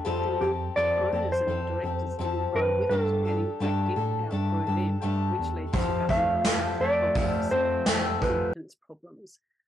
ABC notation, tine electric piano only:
X:1
M:4/4
L:1/8
Q:1/4=84
K:Flyd
V:1 name="Tine electric piano" clef=bass
F,, F,, F,, F,, F,, F,, F,, ^F,, | G,,2 G,, A,, G,, G,, G,, E,, | F,, F,, F,, F,, F,, F,, F,, F,, |]